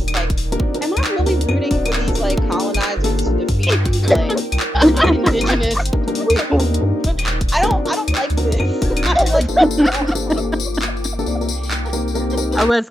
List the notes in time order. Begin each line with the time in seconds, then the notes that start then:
Already playing: D#1 D#4 A#4 D5 G5
0.08 closed hi-hat, claves
0.15 clap
0.30 kick, closed hi-hat
0.38 open hi-hat
0.52 A#3 D4 D#4 G4 A#4, closed hi-hat
0.60 C4 D4 D#4 F#4 D5, kick
0.74 C4 D4 D#4 F#4 A#4, closed hi-hat
0.82 open hi-hat
0.97 D2, closed hi-hat, claves
1.04 clap
1.19 D2
1.25 C4 D4 D#4 F#4 A#4 F#5, open hi-hat
1.41 C5, closed hi-hat
1.49 F#2 C4 D4 D#4 F#4 A#4, claves
1.71 D1 C4 D4 D#4 F#4 D5, kick, open hi-hat
1.85 C4 D4 D#4 F#4 A#4, closed hi-hat, claves
1.93 clap
2.08 C4 D4 D#4 F#4 A4, kick, closed hi-hat
2.15 C4 D4 D#4 F#4 A#4, open hi-hat
2.30 closed hi-hat
2.37 A#3 D4 F4 G4 A4, kick
2.52 A#3 D4 F4 G4 A4, closed hi-hat
2.60 open hi-hat
2.74 G1, closed hi-hat, claves
2.82 clap
2.97 G1
3.04 A#3 D4 F4 G4 A4, open hi-hat
3.19 G5, closed hi-hat
3.26 A#1 A#3 D4 F4 G4 A4
3.49 G2, kick, open hi-hat
3.63 closed hi-hat, claves
3.71 clap
3.85 kick, closed hi-hat
3.93 open hi-hat
4.08 A#3 D4 F4 G4 A4, closed hi-hat
4.15 A#3 C4 D#4 G4 D5, kick
4.30 A#3 C4 D#4 G4 A#4, closed hi-hat
4.37 open hi-hat
4.52 C2, closed hi-hat, claves
4.60 clap
4.74 C2 C5
4.82 A#3 C4 D#4 G4 A#4, open hi-hat
4.97 closed hi-hat
5.04 D#2 A#3 C4 D#4 G4 A#4, claves
5.26 G1 A#3 C4 D#4 G4 A#4, kick, open hi-hat
5.41 closed hi-hat, claves
5.49 clap
5.63 kick, closed hi-hat
5.71 open hi-hat
5.86 closed hi-hat
5.93 A#3 D4 D#4 G4 A#4, kick
6.08 A#3 D4 D#4 G4 A#4, closed hi-hat
6.15 open hi-hat
6.30 D#2, closed hi-hat, claves
6.37 clap
6.52 D#2
6.59 A#3 D4 D#4 G4 A#4, open hi-hat
6.74 D5, closed hi-hat
6.82 G2 A#3 D4 D#4 G4 A#4
7.04 D#1, kick, open hi-hat
7.19 closed hi-hat, claves
7.26 clap
7.41 kick, closed hi-hat
7.49 open hi-hat
7.63 A#3 D4 D#4 G4 A#4, closed hi-hat
7.71 C4 D4 D#4 F#4 D5, kick
7.85 C4 D4 D#4 F#4 A#4, closed hi-hat
7.93 open hi-hat
8.08 D2, closed hi-hat, claves
8.15 clap
8.30 D2, closed hi-hat
8.37 C4 D4 D#4 F#4 A#4, open hi-hat
8.46 C5
8.52 F#5, kick, closed hi-hat
8.60 F#2 C4 D4 D#4 F#4 A#4, claves
8.82 D1 C4 D4 D#4 F#4 A#4, kick, open hi-hat
8.97 closed hi-hat, claves
9.04 C2, clap
9.19 A1, closed hi-hat
9.26 open hi-hat
9.41 D2, closed hi-hat
9.48 G1 A#3 D4 F4 G4 A4 D6, tambourine
9.63 A#3 D4 F4 G4 A4, tambourine
9.71 tambourine
9.86 tambourine
9.93 clap, tambourine
10.08 tambourine
10.15 A#3 D4 F4 G4 A4, tambourine
10.20 G5
10.30 tambourine
10.37 A#3 D4 F4 G4 A4, tambourine
10.52 tambourine
10.60 tambourine
10.74 tambourine
10.82 clap, tambourine
10.97 tambourine
11.04 tambourine
11.19 A#3 D4 F4 G4 A4, tambourine
11.26 C2 A#3 C4 D#4 G4 D5, tambourine
11.41 A#3 C4 D#4 G4 A#4, tambourine
11.49 tambourine
11.63 C5, tambourine
11.71 clap, tambourine
11.79 A#4
11.86 tambourine
11.93 A#3 C4 D#4 G4 A#4, tambourine
12.08 tambourine
12.15 A#3 C4 D#4 G4 A#4, tambourine
12.30 tambourine
12.37 A#3 C4 D#4 G4 A#4, tambourine
12.52 tambourine
12.60 clap, tambourine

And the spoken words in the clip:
just like, "Am I really rooting for these like mm-hmm. colonizers to defeat these like indigenous real?" I don't. I don't like this. I don't like this at all. I was